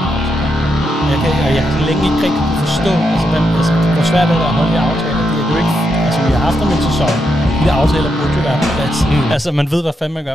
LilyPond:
<<
  \new Staff \with { instrumentName = "Distorted electric guitar" } { \clef bass \time 4/4 \key a \major \tempo 4 = 77 <d, a, d>8 <d, a, d>16 <a, d>16 <d, a, d>8 <d, a, d>16 <a, d>8 <a, d>16 <d, a, d>8 <d, a, d>16 <a, d>16 <a, e a>16 <e a>16 | <a, e a>8 <a, e a>16 <e a>16 <a, e a>8 <a, e a>16 <e a>8 <e a>16 <a, e a>8 <a, e a>16 <e a>16 <a, e a>16 <e a>16 | <d, a, d>8 <d, a, d>16 <a, d>16 <d, a, d>8 <d, a, d>16 <a, d>8 <a, d>16 <d, a, d>8 <d, a, d>16 <a, d>16 <d, a, d>16 <a, d>16 | }
  \new Staff \with { instrumentName = "Fingered electric bass" } { \clef bass \time 4/4 \key a \major d,,4~ d,,16 d,16 d,,4 d,,16 r16 d,,16 r16 a,,16 r16 | a,,4~ a,,16 a,16 a,,4 a,,16 r16 a,,16 r16 a,,16 r16 | d,,4~ d,,16 d,16 d,,4 d,,16 r16 d,,16 r16 d,,16 r16 | }
  \new DrumStaff \with { instrumentName = "Drums" } \drummode { \time 4/4 r4 r4 r4 r4 | r4 r4 r4 r4 | <hho bd>16 sn16 sn8 sn8 bd16 bd16 <hho bd>4 <hho sn>8 bd8 | }
>>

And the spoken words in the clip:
aftale, og jeg, kan, og jeg har sådan længe ikke rigtig kunne forstå, altså, hvad, altså det- hvor svært er det at holde de aftaler. Det er, det er jo ikke, altså vi har haft dem en sæson. De der aftaler burde jo være på plads. Mm. Altså man ved, hvad fanden man gør.